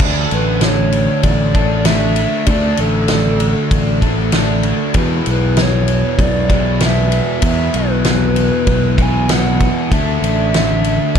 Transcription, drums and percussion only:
0.00 kick, crash
0.31 ride
0.61 snare, ride
0.92 ride
1.23 kick, ride
1.55 kick, ride
1.85 snare, ride
2.16 ride
2.46 kick, ride
2.77 ride
3.08 snare, ride
3.40 ride
3.71 kick, ride
4.02 kick, ride
4.32 snare, ride
4.63 ride
4.94 kick, ride
5.26 ride
5.57 snare, ride
5.88 ride
6.19 kick, ride
6.50 kick, ride
6.80 snare, ride
7.12 ride
7.42 kick, ride
7.74 ride
8.05 snare, ride
8.36 ride
8.67 kick, ride
8.98 kick, ride
9.29 snare, ride
9.60 kick, ride
9.92 kick, ride
10.24 ride
10.54 snare, ride
10.84 ride

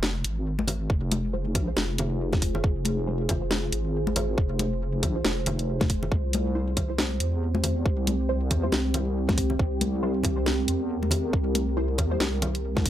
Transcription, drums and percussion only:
0.03 snare, high conga
0.24 closed hi-hat
0.59 high conga
0.68 open hi-hat, low conga
0.90 kick
1.12 closed hi-hat, high conga
1.55 kick, closed hi-hat, low conga
1.77 snare, high conga
1.98 closed hi-hat, low conga
2.33 kick, snare, high conga
2.42 kick, open hi-hat
2.55 low conga
2.64 kick
2.85 closed hi-hat, high conga
3.29 kick, closed hi-hat, low conga
3.51 snare, high conga
3.72 closed hi-hat
4.07 high conga
4.16 open hi-hat, low conga
4.38 kick
4.59 closed hi-hat, high conga
5.03 kick, closed hi-hat, low conga
5.25 snare, high conga
5.46 closed hi-hat, low conga
5.59 closed hi-hat
5.81 kick, snare, high conga
5.90 kick, open hi-hat
6.03 low conga
6.12 kick
6.33 closed hi-hat, high conga
6.77 kick, closed hi-hat, low conga
6.98 snare, high conga
7.20 closed hi-hat
7.55 high conga
7.63 open hi-hat, low conga
7.86 kick
8.07 closed hi-hat, high conga
8.51 kick, closed hi-hat, low conga
8.72 snare, high conga
8.94 closed hi-hat, low conga
9.29 kick, snare, high conga
9.38 kick, open hi-hat
9.50 low conga
9.59 kick
9.81 closed hi-hat, high conga
10.23 kick, closed hi-hat, low conga
10.46 snare, high conga
10.68 closed hi-hat
11.03 high conga
11.11 open hi-hat, low conga
11.33 kick
11.55 closed hi-hat, high conga
11.98 kick, closed hi-hat, low conga
12.20 snare, high conga
12.42 closed hi-hat, low conga
12.55 closed hi-hat
12.77 kick, snare, high conga
12.86 kick, open hi-hat

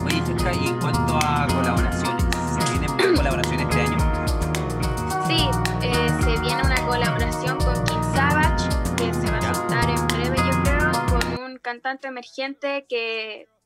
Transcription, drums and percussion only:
0.10 finger snap, open hi-hat, shaker
0.25 open hi-hat, shaker
0.38 kick, mid tom, shaker
0.53 open hi-hat, shaker
0.66 open hi-hat, shaker
0.81 mid tom, open hi-hat, shaker
0.94 shaker
1.08 open hi-hat, shaker
1.21 finger snap, open hi-hat, shaker
1.36 open hi-hat, shaker
1.49 shaker
1.64 open hi-hat, shaker
1.77 kick, open hi-hat, shaker
1.92 open hi-hat, shaker
2.05 shaker
2.19 kick, open hi-hat, shaker
2.33 finger snap, open hi-hat, shaker
2.47 open hi-hat, shaker
2.60 mid tom, shaker
2.75 kick, open hi-hat, shaker
2.88 open hi-hat, shaker
3.03 open hi-hat, shaker
3.15 kick, shaker
3.31 mid tom, open hi-hat, shaker
3.44 finger snap, open hi-hat, shaker
3.58 open hi-hat, shaker
3.71 mid tom, shaker
3.86 open hi-hat, shaker
3.99 kick, open hi-hat, darbuka ka, shaker
4.14 shaker
4.27 kick, darbuka tek, shaker
4.42 open hi-hat, darbuka ka, darbuka tek, shaker
4.55 finger snap, open hi-hat, darbuka tek, shaker
4.70 open hi-hat, shaker
4.82 kick, mid tom, shaker
4.97 open hi-hat, shaker
5.10 open hi-hat, shaker
5.25 mid tom, open hi-hat, darbuka tek, shaker
5.38 shaker
5.53 open hi-hat, shaker
5.65 finger snap, open hi-hat, shaker
5.80 open hi-hat, shaker
5.93 shaker
6.08 open hi-hat, darbuka dum, shaker
6.21 kick, open hi-hat, darbuka ka, shaker
6.35 open hi-hat, darbuka dum, shaker
6.48 darbuka tek, shaker
6.63 kick, open hi-hat, darbuka ka, darbuka tek, shaker
6.77 finger snap, open hi-hat, darbuka tek, shaker
6.91 open hi-hat, shaker
7.04 mid tom, shaker
7.19 kick, open hi-hat, shaker
7.32 open hi-hat, shaker
7.46 open hi-hat, darbuka dum, shaker
7.60 kick, shaker
7.75 mid tom, open hi-hat, shaker
7.88 finger snap, open hi-hat, shaker
8.03 open hi-hat, shaker
8.15 mid tom, darbuka ka, shaker
8.30 open hi-hat, darbuka tek, darbuka dum, shaker
8.43 kick, open hi-hat, darbuka ka, shaker
8.58 shaker
8.71 kick, darbuka tek, shaker
8.85 open hi-hat, darbuka ka, darbuka tek, shaker
8.98 finger snap, open hi-hat, darbuka tek, shaker
9.13 open hi-hat, shaker
9.26 kick, mid tom, shaker
9.41 open hi-hat, shaker
9.54 open hi-hat, shaker
9.69 mid tom, open hi-hat, darbuka tek, shaker
9.82 shaker
9.97 open hi-hat, shaker
10.10 finger snap, open hi-hat, shaker
10.24 open hi-hat, shaker
10.37 shaker
10.52 open hi-hat, darbuka dum, shaker
10.65 kick, open hi-hat, darbuka ka, shaker
10.80 open hi-hat, darbuka dum, shaker
10.94 darbuka tek, shaker
11.08 kick, open hi-hat, darbuka ka, darbuka tek, shaker
11.20 finger snap, open hi-hat, darbuka tek, shaker

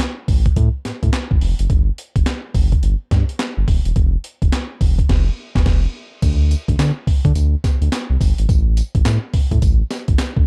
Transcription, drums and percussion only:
0.00 snare, clap, closed hi-hat
0.28 kick, open hi-hat
0.46 kick, closed hi-hat
0.56 kick, closed hi-hat
0.85 snare, closed hi-hat
1.03 kick, closed hi-hat
1.13 snare, clap, closed hi-hat
1.31 kick
1.41 open hi-hat
1.59 closed hi-hat
1.70 kick, closed hi-hat
1.98 closed hi-hat
2.16 kick, closed hi-hat
2.26 snare, clap, closed hi-hat
2.54 kick, open hi-hat
2.72 kick, closed hi-hat
2.83 closed hi-hat
3.11 kick, snare, closed hi-hat
3.29 closed hi-hat
3.39 snare, clap, closed hi-hat
3.68 kick, open hi-hat
3.85 closed hi-hat
3.96 kick, closed hi-hat
4.24 closed hi-hat
4.42 kick, closed hi-hat
4.52 snare, clap, closed hi-hat
4.81 kick, open hi-hat
4.99 kick, closed hi-hat
5.09 kick, snare, crash
5.55 kick, snare
5.66 kick, snare, crash
6.22 kick, closed hi-hat, crash, tambourine
6.51 closed hi-hat, tambourine
6.68 kick, closed hi-hat
6.79 snare, clap, closed hi-hat, tambourine
7.07 kick, open hi-hat
7.25 kick, closed hi-hat
7.35 closed hi-hat, tambourine
7.64 kick, snare, closed hi-hat, tambourine
7.82 closed hi-hat
7.92 snare, clap, closed hi-hat, tambourine
8.21 kick, open hi-hat, tambourine
8.38 closed hi-hat
8.49 kick, closed hi-hat, tambourine
8.77 closed hi-hat, tambourine
8.95 kick, closed hi-hat
9.05 snare, clap, closed hi-hat, tambourine
9.34 kick, open hi-hat
9.51 kick, closed hi-hat
9.62 kick, closed hi-hat, tambourine
9.90 snare, closed hi-hat, tambourine
10.08 kick, closed hi-hat
10.18 snare, clap, closed hi-hat, tambourine
10.37 kick

